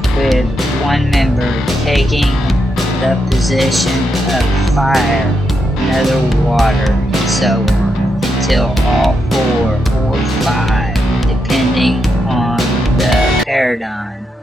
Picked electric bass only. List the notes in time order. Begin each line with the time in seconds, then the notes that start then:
0.04 D1
0.59 C2
0.86 D1
1.13 C2
1.68 D1
2.23 B1
2.77 A1
3.04 B1
3.32 A1
3.86 B1
4.41 G1
4.96 E1
5.23 G1
5.49 E1
6.05 B1
6.59 C2
7.13 A1
7.41 C2
7.68 A1
8.23 C2
8.77 D1
9.31 C2
9.59 D1
9.86 C2
10.41 A#1
10.96 B1
11.50 A1
11.77 B1
12.04 A1
12.59 C2
13.13 D1
13.40 D1